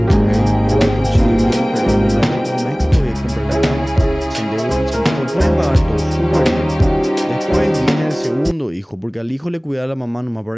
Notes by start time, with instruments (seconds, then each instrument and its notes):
Already playing: upright piano F#3 A#3 C#4 F4 G#4 A#4
0.08 upright bass G#1, upright piano A#3 C4 G4, string section A#3 C4 G5, kick, closed hi-hat, shaker
0.12 upright piano D#4 G#4
0.33 shaker
0.46 shaker
0.67 upright piano A#3 C4 G4, shaker
0.71 upright piano D#4 G#4
0.81 finger snap, snare, closed hi-hat, shaker
1.04 shaker
1.14 upright piano G3 A#3 B3, kick, shaker
1.18 upright piano D#4 F4
1.23 upright piano C4
1.38 shaker
1.52 closed hi-hat, shaker
1.76 shaker
1.83 upright bass G#1, upright piano G3 A#3 C4 D#4
1.88 upright piano G4, shaker
2.09 shaker
2.23 finger snap, snare, closed hi-hat, shaker
2.45 shaker
2.58 shaker
2.80 upright bass D2, shaker
2.92 upright bass C#2, string section C#3 C#4 E4 G#4, kick, closed hi-hat, shaker
3.15 shaker
3.28 shaker
3.49 upright piano C#4 E4, shaker
3.54 upright piano G#4
3.63 finger snap, snare, closed hi-hat, shaker
3.87 shaker
3.96 upright piano C#4 E4, kick, shaker
4.02 upright piano G#4
4.21 shaker
4.35 closed hi-hat, shaker
4.57 upright piano E5, shaker
4.69 upright bass C#2, upright piano C5, shaker
4.92 upright piano A#4, shaker
5.06 finger snap, snare, closed hi-hat, shaker
5.27 upright piano G#4, shaker
5.37 upright bass D#2, upright piano G3 C#4 D#4 F4, string section D#4 G4, shaker
5.42 upright piano C5
5.63 shaker
5.75 kick, closed hi-hat, shaker
5.98 shaker
6.11 shaker
6.31 upright piano G3 C#4 D#4 F4, shaker
6.36 upright piano C5
6.46 finger snap, snare, closed hi-hat, shaker
6.69 shaker
6.79 upright piano G3 C#4 D#4, kick, shaker
6.83 upright piano F4 F#4
6.91 upright piano G4
7.03 shaker
7.17 closed hi-hat, shaker
7.41 shaker
7.48 upright bass D#2, upright piano G3 C#4 D#4
7.52 upright piano F4 C5, shaker
7.74 shaker
7.88 finger snap, snare, closed hi-hat, shaker
8.10 shaker
8.23 shaker
8.45 upright bass G1, shaker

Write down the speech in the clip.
Ok, igual todo sigue bien, pero hay que comprar electrodomésticos y hay que comprar la cama. Se endeudan, se pero pueden pagar todo súper bien. Después viene el segundo hijo, porque al hijo le cuida a la mamá nomás, pero